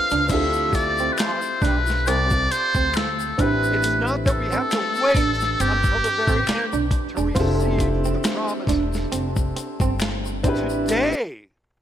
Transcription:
Already playing: C4 D4 F4 A4 B4 F5
0.10 C#2 D4, closed hi-hat, shaker
0.28 D2 C4 D4 E4 F4 E5, kick, closed hi-hat, crash, shaker
0.33 G4 A4
0.53 shaker
0.73 D5, muted clean electric guitar stroke, kick, closed hi-hat, shaker
0.98 C4, shaker
1.13 B4
1.18 C5, finger snap, snare, closed hi-hat, shaker
1.42 shaker
1.62 B1 D4 B4, kick, snare, closed hi-hat, shaker
1.87 snare, shaker
2.06 C2 C4 D5, closed hi-hat, shaker
2.30 kick, shaker
2.51 C5, muted clean electric guitar stroke, closed hi-hat, shaker
2.75 D2 C4, kick, shaker
2.94 A4, finger snap, snare, closed hi-hat, shaker
3.20 shaker
3.38 A1 C4 D4 E4 B4, kick, closed hi-hat, shaker
3.42 G4 B4
3.64 shaker
3.83 A3, closed hi-hat, shaker
4.07 shaker
4.26 A4, muted clean electric guitar stroke, kick, closed hi-hat, shaker
4.52 C4, shaker
4.71 finger snap, snare, closed hi-hat, shaker
4.95 shaker
5.15 A1 D4, kick, closed hi-hat, shaker
5.40 snare, shaker
5.60 G1 C4 G4, closed hi-hat, shaker
5.84 kick, shaker
6.04 muted clean electric guitar stroke, closed hi-hat, shaker
6.27 A1 C4, kick, shaker
6.47 finger snap, muted upright bass stroke, snare, closed hi-hat, shaker
6.73 B1 D4, shaker
6.91 muted clean electric guitar stroke, kick, closed hi-hat, shaker
7.17 E1 D4, shaker
7.35 F1 C4 D4 E4 F4 G4, kick, closed hi-hat, shaker
7.40 A4
7.60 shaker
7.79 muted clean electric guitar stroke, kick, closed hi-hat, shaker
8.05 C4, shaker
8.24 finger snap, snare, closed hi-hat, shaker
8.48 shaker
8.67 E1 D4, kick, snare, closed hi-hat, shaker
8.93 snare, shaker
9.12 F1 C4, closed hi-hat, shaker
9.36 kick, shaker
9.56 muted clean electric guitar stroke, closed hi-hat, shaker
9.80 G1 C4, kick, shaker
10.00 finger snap, snare, closed hi-hat, shaker
10.26 shaker
10.43 A1 C4 D4 E4, kick, closed hi-hat, shaker
10.48 G4 B4
10.70 shaker
10.88 A3, closed hi-hat, shaker

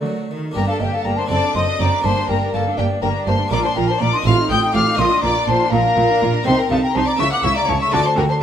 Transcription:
Already playing: A3 F#4 A4 A#4 D5
0.05 F#3
0.31 D#3
0.51 A#3 D4 G4
0.55 G1 G2 A#3 A#4 G5 A#5
0.67 D4 A4 F5 A5
0.79 G1 G2 A#3 G4 D#5 G5
0.92 D4 A4 F5 A5
1.05 G1 G2 A#3 A#4 G5 A#5
1.16 D4 C5 A5 C6
1.26 F#2 C4 D4 A4 A5
1.30 F#1 F#2 C4 D5 D6
1.43 D4
1.55 F#1 F#2 C4 D#5 C6 D#6
1.68 D4
1.79 F#1 F#2 C4 D5 A#5 D6
1.93 D4
2.01 G1 G2 A#3 D4 G4 C5
2.05 G2 A#3 A5 C6
2.18 D4
2.29 G1 G2 A#3 A#4 G5 A#5
2.42 D4
2.53 G1 G2 A#3 A4 F5 A5
2.67 D4
2.78 G1 G2 A#3 G4 D5 G5
2.91 D4
3.02 G1 G2 A#3 A#4 G5 A#5
3.16 D4
3.27 G1 G2 A#3 C5 A5 C6
3.40 D4
3.48 A#1 A#2 A#3 D4 F4 A#5 D6
3.52 A#2 D5
3.63 D4 C5 A5 C6
3.75 A#1 A#2 F4 A#4 G5 A#5
3.88 D4 C5 A5 C6
4.01 A#1 A#2 F4 D5 A#5 D6
4.13 D4 D#5 C6 D#6
4.21 A1 A2 C4 D#4 F4 C6
4.26 A2 F4 F5 F6
4.39 D#4
4.49 A1 A2 F4 G5 D#6 G6
4.62 D#4
4.74 A1 A2 F4 F5 D6 F6
4.88 D#4
4.95 A#2 A#3 D4 F4
4.99 A#1 A#2 F4 D#5 C6 D#6
5.12 D4
5.23 A#1 A#2 F4 D5 A#5 D6
5.36 D4
5.47 A#1 A#2 F4 C5 A5 C6
5.61 D4
5.72 A#1 A#2 F4 A#4 F5 A#5
5.85 D4
5.97 A#1 A#2 F4
6.10 D4
6.21 A#1 A#2 F4
6.34 D4
6.43 C2 C3 C4 D#4 C5 G5 C6
6.58 A#4 G5 A#5
6.70 C2 C3 D#4 A4 F5 A5
6.83 A#4 G5 A#5
6.95 C2 C3 D#4 C5 A5 C6
7.07 D5 A#5 D6
7.16 C#2 C#3 A#3 E4 E5 C#6 E6
7.32 F#5 D6 F#6
7.43 C#2 C#3 E4 E5 C#6 E6
7.56 D5 A#5 D6
7.68 C#2 C#3 E4 C#5 A5 C#6
7.81 E5 C#6 E6
7.88 D3 A3 D4 F#4
7.93 D2 D3 F#4 D5 A5 D6
8.05 C5 A5 C6
8.17 D2 D3 F#4 A#4 G5 A#5
8.29 C5 A5 C6

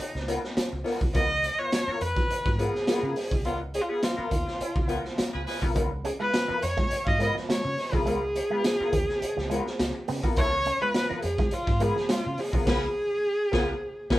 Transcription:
Already playing: D#4
0.00 muted hollow-body jazz guitar stroke, closed hi-hat
0.14 C#2, muted hollow-body jazz guitar stroke, snare
0.28 B3 F4 A#4, closed hi-hat
0.42 muted hollow-body jazz guitar stroke, snare
0.56 muted hollow-body jazz guitar stroke, muted fingered electric bass stroke, snare, closed hi-hat
0.72 C#2, muted hollow-body jazz guitar stroke
0.84 B3 F4 A#4, snare, open hi-hat
1.01 C2, muted hollow-body jazz guitar stroke, kick
1.13 C#2 B3 F4 A#4 D#5, kick, closed hi-hat
1.28 muted hollow-body jazz guitar stroke
1.43 muted hollow-body jazz guitar stroke, closed hi-hat
1.58 B3 F4 B4 C#5
1.72 muted hollow-body jazz guitar stroke, snare, closed hi-hat
1.88 B3 F4 A#4, muted fingered electric bass stroke
2.01 F2 B4, muted hollow-body jazz guitar stroke, closed hi-hat
2.17 muted hollow-body jazz guitar stroke, kick, snare
2.30 muted hollow-body jazz guitar stroke, muted fingered electric bass stroke, closed hi-hat
2.46 G#2, muted hollow-body jazz guitar stroke, kick, snare
2.59 B3 F4 G#4 A#4, closed hi-hat
2.74 muted hollow-body jazz guitar stroke, snare
2.87 B3 F4 A#4, snare, closed hi-hat
3.03 C#3
3.16 muted hollow-body jazz guitar stroke, snare, open hi-hat
3.31 C2, muted hollow-body jazz guitar stroke, kick
3.45 C#2 B3 F4 A#4, closed hi-hat
3.61 muted hollow-body jazz guitar stroke
3.74 G#4, muted hollow-body jazz guitar stroke, closed hi-hat
3.82 F4
3.89 B3 F4 G#4 B4
4.03 F4, muted hollow-body jazz guitar stroke, snare, closed hi-hat
4.17 B3 F4 A#4, muted fingered electric bass stroke
4.31 D#2, muted hollow-body jazz guitar stroke, kick, closed hi-hat
4.46 muted hollow-body jazz guitar stroke, snare
4.60 muted hollow-body jazz guitar stroke, muted fingered electric bass stroke, closed hi-hat
4.75 C#2, muted hollow-body jazz guitar stroke, kick
4.88 B3 F4 G#4 A#4 B4, closed hi-hat
5.04 muted hollow-body jazz guitar stroke, snare
5.18 muted hollow-body jazz guitar stroke, muted fingered electric bass stroke, snare, closed hi-hat
5.33 C#2 F4 G#4 B4, muted hollow-body jazz guitar stroke
5.46 F4 G#4 B4, snare, open hi-hat
5.61 C2 B3 F4 A#4, kick
5.75 C#2 B3 F4 A#4, kick, closed hi-hat
5.90 muted hollow-body jazz guitar stroke, muted clean electric guitar stroke
6.04 C#4 G#4, muted hollow-body jazz guitar stroke, closed hi-hat
6.19 G#3 B3 F4 B4
6.32 muted hollow-body jazz guitar stroke, snare, closed hi-hat
6.48 F3 B3 F4 A#4, muted fingered electric bass stroke
6.62 F2 C#5, muted clean electric guitar stroke, muted hollow-body jazz guitar stroke, closed hi-hat
6.77 G#3, muted hollow-body jazz guitar stroke, kick, snare
6.90 muted clean electric guitar stroke, muted fingered electric bass stroke, muted hollow-body jazz guitar stroke, closed hi-hat
7.04 G#2 D#5 F5, muted hollow-body jazz guitar stroke, kick
7.19 G#3 B3 F4 A#4 D#5, closed hi-hat
7.35 F3, muted hollow-body jazz guitar stroke, snare
7.48 G#3 C#5, muted hollow-body jazz guitar stroke, snare, closed hi-hat
7.64 C#3, muted hollow-body jazz guitar stroke
7.78 muted clean electric guitar stroke, snare, open hi-hat
7.92 C2 F3 B3 F4 G#4 A#4, kick
8.06 C#2 G#3 B3 F4 A#4, closed hi-hat
8.23 muted hollow-body jazz guitar stroke
8.36 muted clean electric guitar stroke, muted hollow-body jazz guitar stroke, closed hi-hat
8.50 G#3 B3 F4 B4
8.64 muted hollow-body jazz guitar stroke, snare, closed hi-hat
8.80 B3 F4 A#4, muted fingered electric bass stroke
8.93 D#2 F3, muted hollow-body jazz guitar stroke, kick, closed hi-hat
9.09 muted hollow-body jazz guitar stroke, snare
9.21 muted clean electric guitar stroke, muted fingered electric bass stroke, muted hollow-body jazz guitar stroke, closed hi-hat
9.37 C#2 F3, muted hollow-body jazz guitar stroke, snare
9.50 G#3 B3 F4 A#4, closed hi-hat
9.66 muted hollow-body jazz guitar stroke, snare
9.79 C#2, muted clean electric guitar stroke, muted hollow-body jazz guitar stroke, snare, closed hi-hat
9.95 muted hollow-body jazz guitar stroke
10.08 C#3 B3, snare, open hi-hat
10.23 B3 F4 A#4, kick
10.36 C#2 B3 F4 A#4 C#5, kick, closed hi-hat
10.52 muted clean electric guitar stroke, muted hollow-body jazz guitar stroke
10.65 C#4, muted hollow-body jazz guitar stroke, closed hi-hat
10.80 G#3 B3 F4 B4
10.94 muted hollow-body jazz guitar stroke, snare, closed hi-hat
11.09 F3 B3 F4 A#4, muted fingered electric bass stroke
11.22 F2 G#4, muted hollow-body jazz guitar stroke, muted clean electric guitar stroke, closed hi-hat
11.38 G#3, muted hollow-body jazz guitar stroke, kick, snare
11.51 F4, muted hollow-body jazz guitar stroke, muted clean electric guitar stroke, muted fingered electric bass stroke, closed hi-hat
11.67 G#2, muted hollow-body jazz guitar stroke, kick, snare
11.80 G#3 B3 F4 G#4 A#4, closed hi-hat
11.95 F3, muted hollow-body jazz guitar stroke, snare
12.09 G#3 F4, muted hollow-body jazz guitar stroke, snare, closed hi-hat
12.24 C#3, muted hollow-body jazz guitar stroke
12.38 G#4, muted clean electric guitar stroke, snare, open hi-hat
12.52 C2 F3 B3 F4 G#4 A#4, kick
12.66 C#2 B3 F4 G#4 A#4 B4, kick, snare, crash
13.52 C#2 B3 F4 G#4 A#4 B4, kick, snare
14.10 C#2 B3 F4 G#4 A#4 B4, kick, snare

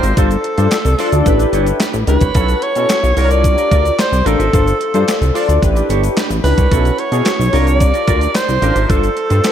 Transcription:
Already playing: C5
0.03 G#1 F4 A#4 E5, closed hi-hat, shaker
0.17 G1 D4 F4 A4 C5, kick, closed hi-hat, shaker
0.30 muted clean electric guitar stroke, closed hi-hat, shaker
0.44 muted clean electric guitar stroke, closed hi-hat
0.58 G2 D4 F4 A4 C5, closed hi-hat, shaker
0.71 muted clean electric guitar stroke, snare, clap, closed hi-hat, shaker
0.85 C2, muted clean electric guitar stroke, shaker
0.98 D4 F4 A4 C5 D5, open hi-hat, shaker
1.12 D2, muted clean electric guitar stroke, closed hi-hat, shaker
1.26 A1 D4 E4 G4 B4, muted clean electric guitar stroke, kick, closed hi-hat, shaker
1.39 D4 G4 B4, closed hi-hat, shaker
1.53 G1 D4 G4 C#5, closed hi-hat, shaker
1.66 muted clean electric guitar stroke, closed hi-hat, shaker
1.80 D4 G4 B4, snare, clap, closed hi-hat, shaker
1.94 A1 G4 B4, muted clean electric guitar stroke, shaker
2.07 C#2 D4 E4 G4 B4, muted clean electric guitar stroke, closed hi-hat, shaker
2.21 C2 D4 G4 C#5, kick, closed hi-hat, shaker
2.35 B1 C#4 E4 F#4 A4 C#5, kick, closed hi-hat, shaker
2.48 muted clean electric guitar stroke, closed hi-hat, shaker
2.62 C#5, muted clean electric guitar stroke, closed hi-hat
2.75 B2 C#4 E4 F#4 A4 C#5, closed hi-hat, shaker
2.89 muted clean electric guitar stroke, snare, clap, closed hi-hat, shaker
3.03 B1, muted clean electric guitar stroke, shaker
3.17 C2 D4 F4 G4 A4 A#4 D5, open hi-hat, shaker
3.24 A#4
3.31 D5, muted clean electric guitar stroke, closed hi-hat, shaker
3.44 muted clean electric guitar stroke, kick, closed hi-hat, shaker
3.58 F4 A#4 D5, closed hi-hat, shaker
3.71 D2 F4 A#4 D5, kick, closed hi-hat, shaker
3.85 muted clean electric guitar stroke, closed hi-hat, shaker
3.98 C5, muted clean electric guitar stroke, snare, clap, closed hi-hat, shaker
4.12 C2 G4 C5, muted clean electric guitar stroke, shaker
4.25 A1 D4 F4 G4 A4 A#4 D5, closed hi-hat, shaker
4.39 G#1 F4 A#4 E5, closed hi-hat, shaker
4.53 G1 D4 F4 A4 C5, kick, closed hi-hat, shaker
4.67 muted clean electric guitar stroke, closed hi-hat, shaker
4.80 muted clean electric guitar stroke, closed hi-hat
4.94 G2 D4 F4 A4 C5, closed hi-hat, shaker
5.08 snare, clap, closed hi-hat, shaker
5.21 C2, muted clean electric guitar stroke, closed hi-hat, shaker
5.34 D4 F4 A4 C5 D5, open hi-hat, shaker
5.48 D2, muted clean electric guitar stroke, closed hi-hat, shaker
5.62 A1 D4 E4 G4 B4, muted clean electric guitar stroke, kick, closed hi-hat, shaker
5.75 D4 G4 B4, closed hi-hat, shaker
5.89 G1 D4 G4 C#5, closed hi-hat, shaker
6.03 muted clean electric guitar stroke, closed hi-hat, shaker
6.17 D4 G4 B4, snare, clap, closed hi-hat, shaker
6.30 A1 G4 D5, muted clean electric guitar stroke, closed hi-hat, shaker
6.44 C#2 D4 E4 G4 B4, muted clean electric guitar stroke, open hi-hat, shaker
6.57 C2 D4 G4 C#5, kick, closed hi-hat, shaker
6.71 B1 C#4 E4 F#4 A4 C#5, kick, closed hi-hat, shaker
6.85 muted clean electric guitar stroke, closed hi-hat, shaker
6.98 C#5, muted clean electric guitar stroke, closed hi-hat
7.12 B2 C#4 E4 F#4 G#4 A4 C#5, closed hi-hat, shaker
7.25 muted clean electric guitar stroke, snare, clap, closed hi-hat, shaker
7.40 B1, muted clean electric guitar stroke, shaker
7.52 C2 D4 F4 G4 A#4 D5, open hi-hat, shaker
7.67 D5, muted clean electric guitar stroke, closed hi-hat, shaker
7.80 muted clean electric guitar stroke, kick, closed hi-hat, shaker
7.94 F4 A#4 D5, closed hi-hat, shaker
8.07 D2 F4 A#4 D5, kick, closed hi-hat, shaker
8.21 muted clean electric guitar stroke, closed hi-hat, shaker
8.34 C5, muted clean electric guitar stroke, snare, clap, closed hi-hat, shaker
8.48 C2 G4 A#4, muted clean electric guitar stroke, shaker
8.62 A1 D4 F4 G4 A#4 D5, closed hi-hat, shaker
8.76 G#1 F4 A#4 E5, closed hi-hat, shaker
8.89 G1 D4 F4 A4 C5, kick, closed hi-hat, shaker
9.03 muted clean electric guitar stroke, closed hi-hat, shaker
9.17 muted clean electric guitar stroke, closed hi-hat
9.30 G2 D4 F4 A4 C5, closed hi-hat, shaker
9.44 muted clean electric guitar stroke, snare, clap, closed hi-hat, shaker

